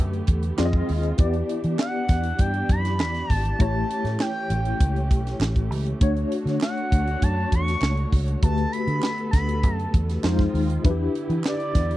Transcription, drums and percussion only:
0.13 closed hi-hat
0.27 kick, closed hi-hat
0.43 closed hi-hat
0.58 snare, clap
0.73 kick
0.89 open hi-hat
1.03 closed hi-hat
1.18 kick, closed hi-hat
1.34 closed hi-hat
1.49 closed hi-hat
1.64 closed hi-hat
1.79 snare, clap
2.09 kick, snare, closed hi-hat
2.23 closed hi-hat
2.39 kick, closed hi-hat
2.54 closed hi-hat
2.69 kick, closed hi-hat
2.85 snare, closed hi-hat
3.00 snare, clap
3.15 snare, closed hi-hat
3.30 kick, open hi-hat
3.45 closed hi-hat
3.60 kick, closed hi-hat
3.91 closed hi-hat
4.05 snare, closed hi-hat
4.20 snare, clap
4.50 closed hi-hat
4.65 closed hi-hat
4.80 kick, closed hi-hat
4.96 closed hi-hat
5.11 kick, closed hi-hat
5.27 snare, closed hi-hat
5.41 snare, clap
5.56 kick, closed hi-hat
5.72 open hi-hat
5.86 closed hi-hat
6.01 kick, closed hi-hat
6.17 closed hi-hat
6.32 closed hi-hat
6.47 snare, closed hi-hat
6.61 snare, clap
6.77 closed hi-hat
6.92 kick, closed hi-hat
7.07 closed hi-hat
7.22 kick, closed hi-hat
7.52 kick, closed hi-hat
7.68 snare, closed hi-hat
7.82 snare, clap
7.97 closed hi-hat
8.12 kick, open hi-hat
8.28 closed hi-hat
8.43 kick, closed hi-hat
8.58 closed hi-hat
8.73 closed hi-hat
8.88 closed hi-hat
9.03 snare, clap
9.18 closed hi-hat
9.33 kick, snare, closed hi-hat
9.49 closed hi-hat
9.63 kick, closed hi-hat
9.80 closed hi-hat
9.94 kick, closed hi-hat
10.10 snare, closed hi-hat
10.24 snare, clap
10.39 kick, snare
10.55 open hi-hat
10.70 closed hi-hat
10.85 kick, closed hi-hat
11.15 closed hi-hat
11.30 closed hi-hat
11.44 snare, clap
11.60 closed hi-hat
11.75 kick, snare, closed hi-hat
11.91 closed hi-hat

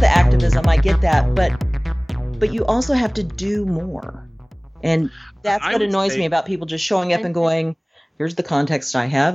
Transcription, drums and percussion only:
0.16 kick
0.40 open hi-hat
0.64 kick
0.88 open hi-hat
1.13 kick
1.37 finger snap, open hi-hat
1.61 kick
1.85 open hi-hat
2.09 kick
2.34 open hi-hat
2.46 open hi-hat
2.58 kick
2.82 open hi-hat
3.06 kick
3.19 open hi-hat
3.30 finger snap, open hi-hat
3.55 kick
3.79 open hi-hat
4.03 kick
4.27 open hi-hat
4.51 kick
4.76 open hi-hat
5.00 kick
5.24 finger snap, open hi-hat
5.48 kick
5.72 open hi-hat
5.97 kick
6.21 open hi-hat
6.45 kick
6.81 finger snap

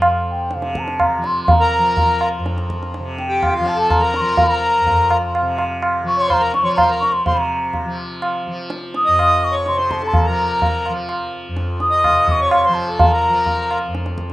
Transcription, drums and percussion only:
0.02 tabla na
0.51 tabla te
0.62 tabla te
0.75 tabla ke
0.88 tabla te
1.00 tabla na, tabla ge
1.24 tabla te
1.48 tabla tin, tabla ge
1.97 tabla tin, tabla ge
2.21 tabla na
2.46 tabla te
2.58 tabla te
2.70 tabla ke
2.83 tabla te
2.94 tabla te
3.18 tabla te
3.43 tabla na, tabla ge
3.66 tabla te
3.90 tabla na, tabla ge
4.14 tabla te
4.37 tabla tin, tabla ge
4.86 tabla tin, tabla ge
5.11 tabla na
5.35 tabla na
5.58 tabla na
5.82 tabla na
6.30 tabla na, tabla ge
6.54 tabla te
6.78 tabla na, tabla ge
7.03 tabla te
7.26 tabla tin, tabla ge
7.73 tabla tin, tabla ge
8.22 tabla na
8.70 tabla te
8.94 tabla te
9.19 tabla na
9.66 tabla te
9.79 tabla te
9.91 tabla ke
10.02 tabla te
10.14 tabla tin, tabla ge
10.62 tabla tin, tabla ge
10.86 tabla na
11.09 tabla na
11.57 tabla te
11.80 tabla te
12.04 tabla na, tabla ge
12.28 tabla ge
12.51 tabla na
12.99 tabla tin, tabla ge
13.46 tabla tin, tabla ge
13.71 tabla na
13.95 tabla te
14.06 tabla te
14.18 tabla ke

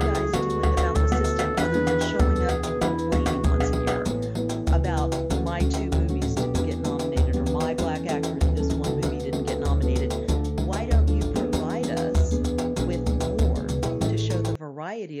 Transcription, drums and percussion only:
0.01 pandeiro, tamborim
0.15 pandeiro, maracas
0.34 pandeiro, tamborim, maracas, surdo
0.50 pandeiro, maracas
0.63 pandeiro, tamborim, surdo
0.77 pandeiro, tamborim, maracas
0.95 pandeiro, maracas, surdo
1.12 pandeiro, tamborim, maracas
1.24 pandeiro, maracas
1.39 pandeiro, tamborim, maracas
1.57 pandeiro, tamborim, maracas, surdo
1.74 pandeiro, maracas
1.87 pandeiro, tamborim, maracas
2.01 pandeiro, maracas
2.19 pandeiro, tamborim, maracas, surdo
2.36 pandeiro, maracas
2.49 pandeiro, tamborim, maracas
2.63 pandeiro, maracas
2.82 pandeiro, tamborim, maracas, surdo
2.99 pandeiro, maracas
3.12 pandeiro, tamborim, maracas, surdo
3.26 pandeiro, tamborim, maracas
3.44 pandeiro, maracas, surdo
3.60 pandeiro, tamborim, maracas
3.73 pandeiro
3.87 pandeiro, tamborim, maracas
4.05 pandeiro, maracas, surdo
4.22 pandeiro, maracas
4.35 pandeiro
4.49 pandeiro, maracas
4.67 pandeiro, maracas, surdo
4.84 pandeiro, maracas
4.97 pandeiro, maracas
5.12 pandeiro, maracas
5.30 pandeiro, maracas, surdo
5.46 pandeiro, maracas
5.60 pandeiro, maracas, surdo
5.74 pandeiro, maracas
5.92 pandeiro, maracas, surdo
6.09 pandeiro, maracas
6.22 pandeiro, maracas
6.37 pandeiro, maracas
6.55 pandeiro, maracas, surdo
6.71 pandeiro, maracas
6.85 pandeiro, maracas
6.99 pandeiro, maracas
7.17 pandeiro, maracas, surdo
7.33 pandeiro, maracas
7.46 pandeiro, maracas
7.60 pandeiro, maracas
7.78 pandeiro, maracas, surdo
7.95 pandeiro, maracas
8.09 pandeiro, maracas
8.23 pandeiro, maracas
8.41 pandeiro, maracas, surdo
8.57 pandeiro, maracas
8.70 pandeiro, maracas
8.84 pandeiro, maracas
9.03 pandeiro, maracas, surdo
9.20 pandeiro, maracas
9.33 pandeiro
9.47 pandeiro, maracas
9.65 pandeiro, maracas, surdo
9.82 pandeiro, maracas
9.96 pandeiro, maracas
10.10 pandeiro, maracas
10.28 pandeiro, maracas, surdo
10.44 pandeiro, maracas
10.58 pandeiro, surdo
10.73 pandeiro, maracas
10.91 pandeiro, maracas, surdo
11.07 pandeiro, maracas
11.21 pandeiro, maracas
11.36 pandeiro, maracas
11.53 pandeiro, maracas, surdo
11.70 pandeiro, maracas
11.83 pandeiro, maracas
11.97 pandeiro, maracas
12.15 pandeiro, maracas, surdo
12.31 pandeiro, maracas
12.44 pandeiro, maracas
12.58 pandeiro, maracas
12.76 pandeiro, maracas, surdo
12.93 pandeiro, maracas
13.06 pandeiro, maracas, surdo
13.20 pandeiro, maracas
13.39 pandeiro, maracas, surdo
13.55 pandeiro, maracas
13.69 pandeiro, maracas
13.83 pandeiro, maracas
14.01 pandeiro, maracas, surdo
14.17 pandeiro, maracas
14.30 pandeiro, maracas
14.45 pandeiro, maracas

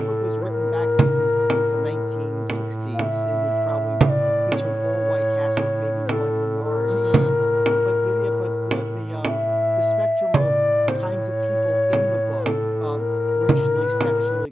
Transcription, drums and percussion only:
0.99 frame drum
1.50 frame drum
2.50 frame drum
2.99 frame drum
4.01 frame drum
4.52 frame drum
5.57 frame drum
6.09 frame drum
7.14 frame drum
7.66 frame drum
8.71 frame drum
9.25 frame drum
10.34 frame drum
10.88 frame drum
11.93 frame drum
12.46 frame drum
13.49 frame drum
14.01 frame drum

